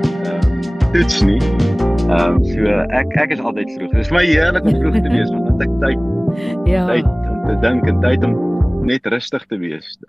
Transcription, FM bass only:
0.82 A#1
1.21 A#1
1.60 G2
1.80 A#1
2.19 G1
2.38 F1
2.97 F2
3.93 F1
4.33 F1
4.53 C2
4.72 C2
5.10 A#2
5.49 A#1
6.09 A#2
7.06 A#1
7.44 A#1
7.64 F2
7.83 F2
8.22 A#2
8.61 F1

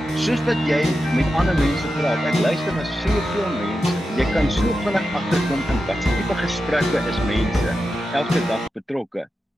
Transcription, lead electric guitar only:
0.47 A#5
0.67 C6
0.85 A#5
1.04 G5
1.23 A#5
1.41 G5
1.60 F5
1.78 F5
1.98 G5
2.17 F5
2.36 D#5
4.23 F5
4.41 D#5
4.59 C5
4.77 F5
4.97 F5
5.15 D#5
5.35 C5
5.54 F5
5.73 F5
5.91 F5
6.09 C5
6.29 F5
6.47 D5

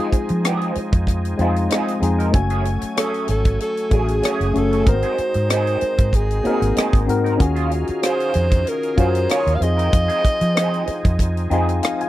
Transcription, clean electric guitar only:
Already playing: G#4
0.00 F3 C4 D#4
0.12 muted clean electric guitar stroke
0.29 muted clean electric guitar stroke
0.44 E3 B3 D4 G4
0.56 F3 C4 D#4 G#4
0.75 muted clean electric guitar stroke
0.92 muted clean electric guitar stroke
1.07 muted clean electric guitar stroke
1.38 F3 C4 D#4 G#4
1.55 muted clean electric guitar stroke
1.70 F3 C4 D#4 G#4
2.01 muted clean electric guitar stroke
2.19 F3 C4 D#4 A#4
2.33 muted clean electric guitar stroke
2.51 F#3 A3 C#4 G#4
2.65 muted clean electric guitar stroke
2.82 muted clean electric guitar stroke
2.97 F#3 A3 C#4 G#4
3.28 muted clean electric guitar stroke
3.45 muted clean electric guitar stroke
3.60 muted clean electric guitar stroke
3.91 F#3 A3 C#4 G#4
4.08 muted clean electric guitar stroke
4.22 F#3 A3 C#4 G#4
4.54 muted clean electric guitar stroke
4.71 F#3 A3 C#4 A4
4.86 muted clean electric guitar stroke
5.03 F#3 C4 D#4 G#4
5.18 muted clean electric guitar stroke
5.35 muted clean electric guitar stroke
5.49 F#3 C4 D#4 G#4
5.81 muted clean electric guitar stroke
5.98 muted clean electric guitar stroke
6.12 muted clean electric guitar stroke
6.44 F#3 C4 D#4 G#4
6.61 muted clean electric guitar stroke
6.76 F#3 C4 D#4 G#4
7.07 muted clean electric guitar stroke
7.24 F#3 C4 D#4 A#4
7.39 muted clean electric guitar stroke
7.56 F#3 C#4 F4 G#4
7.71 muted clean electric guitar stroke
7.88 muted clean electric guitar stroke
8.02 F#3 C#4 F4 G#4
8.34 muted clean electric guitar stroke
8.51 muted clean electric guitar stroke
8.65 muted clean electric guitar stroke
8.97 F#3 C#4 F4 G#4
9.15 muted clean electric guitar stroke
9.29 F#3 C#4 F4 G#4
9.60 muted clean electric guitar stroke
9.77 F3 C4 D#4 A#4
9.92 muted clean electric guitar stroke
10.08 F3 C4 D#4 G#4
10.23 muted clean electric guitar stroke
10.40 muted clean electric guitar stroke
10.55 F3 C4 D#4 G#4
10.87 muted clean electric guitar stroke
11.04 muted clean electric guitar stroke
11.20 muted clean electric guitar stroke
11.51 F3 C4 D#4 G#4
11.68 muted clean electric guitar stroke
11.82 muted clean electric guitar stroke
12.00 muted clean electric guitar stroke

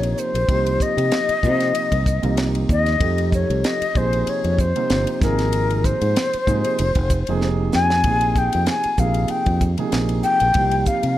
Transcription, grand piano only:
Already playing: C3 F3 A#3 D#4 A#4
0.48 C3 F3 A#3 D#4 G4
1.43 C3 F3 A#3 D#4 F4
2.22 C3 F3 A#3 D#4 F4
3.00 C3 F3 A3 D#4 G4
3.95 C3 F3 A#3 D#4 G#4
4.76 C3 F3 A#3 D#4 F4
5.22 C3 F3 A#3 D#4 G#4
6.47 C3 F3 A#3 D#4 G#4
7.29 C3 F3 A#3 D#4 G#4
8.05 C3 F3 A#3 D#4 G#4
8.99 C3 F3 A#3 D#4 G#4
9.78 C3 F3 A#3 D#4 G#4
10.55 C3 F3 A#3 D#4 G4

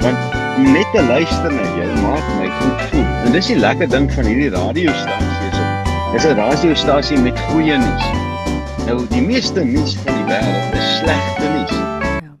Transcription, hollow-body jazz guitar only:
0.01 D3 A3 C4 F#4 A4
0.33 D3 A3 C4 F#4 A4
0.66 D3 A3 C4 F#4 A4
0.98 D3 F3 B3 D4 G4
1.31 D3 F3 B3 D4 G4
1.63 D3 F3 B3 D4 G4
1.95 D3 F3 B3 D4 G4
2.27 D3 A3 C4 F#4 A4
2.60 D3 A3 C4 F#4 A4
2.92 D3 A3 C4 F#4 A4
3.25 D3 A3 C4 F#4 A4
3.57 D3 A3 C4 F#4 A4
3.90 D3 A3 C4 F#4 A4
4.22 D3 A3 C4 F#4 A4
4.55 D3 A3 C4 F#4 A4
4.88 D3 F3 B3 D4 G4
5.20 D3 F3 B3 D4 G4
5.53 D3 F3 B3 D4 G4
5.85 D3 F3 B3 D4 G4
6.17 D3 F3 B3 D4 G4
6.50 D3 F3 B3 D4 G4
6.83 D3 F3 B3 D4 G4
7.15 D3 F3 B3 D4 G4
7.48 D3 F3 B3 D4 G4
7.81 D3 F3 B3 D4 G4
8.13 D3 F3 B3 D4 G4
8.46 D3 F3 B3 D4 G4
8.78 D3 A3 C4 F#4 A4
9.11 D3 A3 C4 F#4 A4
9.43 D3 A3 C4 F#4 A4
9.76 D3 A3 C4 F#4 A4
10.08 E3 G3 C#4 E4 A4
10.41 E3 G3 C#4 E4 A4
10.73 E3 G3 C#4 E4 A4
11.06 E3 G3 C#4 E4 A4
11.38 E3 G3 C#4 E4 A4
11.71 E3 G3 C#4 E4 A4
12.03 E3 G3 C#4 E4 A4

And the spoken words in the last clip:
want om net te luister na jou maak my goed voel. En dis die lekker ding van hierdie radiostasie is ook. Dis 'n radiostasie met goeie nuus. Nou die meeste nuus van die wêreld is slegte nuus. Ja.